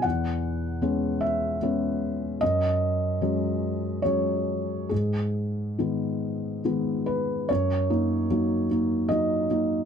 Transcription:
<<
  \new Staff \with { instrumentName = "Felt piano" } { \time 3/4 \key fis \mixolydian \tempo 4 = 74 fis''4. e''4. | dis''2 cis''4 | gis'2 r8 b'8 | cis''2 dis''4 | }
  \new Staff \with { instrumentName = "Felt piano" } { \time 3/4 \key fis \mixolydian e,4 <gis b cis'>4 <gis b cis'>4 | fis,4 <fis gis cis'>4 <fis gis cis'>4 | gis,4 <dis gis b>4 <dis gis b>4 | fis,8 <ais dis'>8 <fis ais dis'>8 <ais dis'>8 <fis ais dis'>8 <ais dis'>8 | }
>>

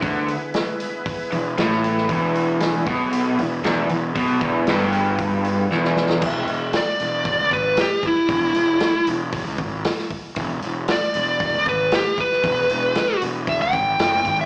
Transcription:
<<
  \new Staff \with { instrumentName = "Lead electric guitar" } { \time 4/4 \key e \mixolydian \tempo 4 = 116 r1 | r1 | r1 | r4 d''4. b'8 g'8 e'8~ |
e'4. r2 r8 | r4 d''4. b'8 g'8 b'8~ | b'4. r8 e''16 g''4. e''16 | }
  \new Staff \with { instrumentName = "Tonewheel organ" } { \time 4/4 \key e \mixolydian <b e' gis' b'>1 | <b e' gis'>1~ | <b e' gis'>1 | r1 |
r1 | r1 | r1 | }
  \new Staff \with { instrumentName = "Overdriven electric guitar" } { \clef bass \time 4/4 \key e \mixolydian d8 r2 e,8 a,4 | e,4. b,4 e,8 e,8 e,8 | b,8 e,8 g,2 e,4 | r1 |
r1 | r1 | r1 | }
  \new Staff \with { instrumentName = "Fingered electric bass" } { \clef bass \time 4/4 \key e \mixolydian d,8 r2 e,,8 a,,4 | e,,4. b,,4 e,,8 e,,8 e,,8 | b,,8 e,,8 g,,2 e,,4 | e,,8 e,,8 r8 e,,8. cis,16 gis,,8 r4 |
e,,8 e,,8 r8 e,,8. cis,16 gis,,8 r4 | e,,8 e,,8 r8 e,,8. cis,16 gis,,8 r4 | e,,8 e,,8 r8 e,,8. cis,16 gis,,8 fis,,8 gis,,8 | }
  \new DrumStaff \with { instrumentName = "Drums" } \drummode { \time 4/4 <hho bd>8 hho8 <hho sn>8 hho8 <hho bd>8 hho8 <hho sn>16 sn16 hho16 sn16 | <hho bd>8 hho8 <hho sn>8 <hho bd>8 hho8 hho8 <hho sn>8 hho8 | <hho bd>8 <hho bd>8 <hho sn>8 hho8 <hho bd>8 hho8 sn16 sn16 sn16 sn16 | <cymc bd>8 hho8 <hho sn>8 hho8 <hho bd>8 <hho bd>8 <hho sn>8 <hho bd>8 |
<hho bd>8 hho8 <hho sn>8 hho8 <hho bd>8 <hho bd>8 <hho sn>16 sn16 <hho bd>8 | <hho bd>8 hho8 <hho sn>8 hho8 <hho bd>8 <hho bd>8 <hho sn>8 <hho bd>16 sn16 | <hho bd>8 hho8 <hho sn>8 hho8 <hho bd>8 <hho bd>8 <hho sn>8 <hho bd>8 | }
>>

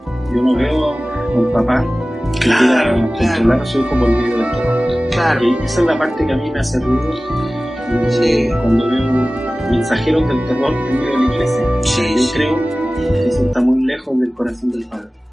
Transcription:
<<
  \new Staff \with { instrumentName = "Accordion" } { \time 7/8 \key b \phrygian \tempo 4 = 124 b'2 d''4 r8 | c''8 b'4 a'8 g'4 r8 | d''2 e''4 r8 | d''8 c''4 b'8 a'4 r8 |
d''2 fis''4 r8 | e''2 g''4 r8 | b'2 d''4. | b'2~ b'8 r4 | }
  \new Staff \with { instrumentName = "Cello" } { \time 7/8 \key b \phrygian d'2.~ d'8 | e'2.~ e'8 | fis'2.~ fis'8 | g'2. r8 |
fis'4 e'8 fis'2 | g'2. a'8 | fis'2.~ fis'8 | e'2. d'8 | }
  \new Staff \with { instrumentName = "Hammered dulcimer" } { \time 7/8 \key b \phrygian fis'4 e'8 d'8 b8 e'4 | fis'4 e'8 d'8 c'8 e'4 | fis'4 e'8 d'8 b8 e'4 | fis''4 e'8 d'8 c'8 e'4 |
fis'4 e'8 d'8 b8 e'4 | fis''4 e'8 d'8 c'8 e'4 | fis'4 e'8 d'8 b8 e'4 | g'4 e'8 d'8 b8 e'4 | }
  \new Staff \with { instrumentName = "Woodwind section" } { \time 7/8 \key b \phrygian <fis b d'>2.~ <fis b d'>8 | <g a c'>2.~ <g a c'>8 | <fis b d'>2.~ <fis b d'>8 | <g a c'>2.~ <g a c'>8 |
<fis b d'>2.~ <fis b d'>8 | <g a c'>2.~ <g a c'>8 | <fis b d'>2.~ <fis b d'>8 | <g b'>2.~ <g b'>8 | }
  \new Staff \with { instrumentName = "Upright bass" } { \clef bass \time 7/8 \key b \phrygian b,,8 r8 b,,8 r8. a,16 b,16 r16 b,,8 | a,,8 r8 a,,8 r8. fis,16 a,16 r16 fis,8 | b,,8 r8 b,,8 r8. a,16 b,16 r16 e,8 | a,,8 r8 a,,8 r8. fis,16 a,16 r16 a,,8 |
b,,8 r8 b,,8 r8. a,16 b,16 r16 b,,8 | a,,8 r8 a,,8 r8. fis,16 a,16 r16 a,,8 | b,,8 r8 b,,8 r8. a,16 b,16 r16 b,,8 | g,,8 r8 g,,8 r8. e,16 g,16 r16 g,,8 | }
>>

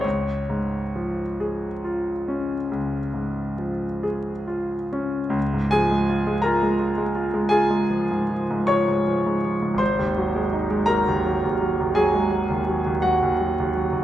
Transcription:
<<
  \new Staff \with { instrumentName = "Grand piano" } { \time 12/8 \key des \major \tempo 4. = 54 des''1~ des''8 r4. | r8 <aes' aes''>4 <bes' bes''>4. <aes' aes''>4. <des'' des'''>4. | <c'' c'''>4. <bes' bes''>4. <aes' aes''>4. <ges' ges''>4. | }
  \new Staff \with { instrumentName = "Grand piano" } { \clef bass \time 12/8 \key des \major des,8 aes,8 f8 aes'8 f'8 des'8 des,8 aes,8 f8 aes'8 f'8 des'8 | des,16 aes,16 f16 aes16 f'16 aes16 f'16 aes16 f'16 aes16 f'16 aes16 f'16 aes16 f16 aes,16 f16 aes,16 f16 aes,16 f16 aes,16 f16 aes,16 | aes,,16 ees,16 ges16 aes16 ees'16 aes16 ges16 ees,16 ges16 ees,16 ges16 ees,16 ges16 aes16 ges16 ees,16 ges16 ees,16 ges16 ees,16 ges16 ees,16 ges16 ees,16 | }
>>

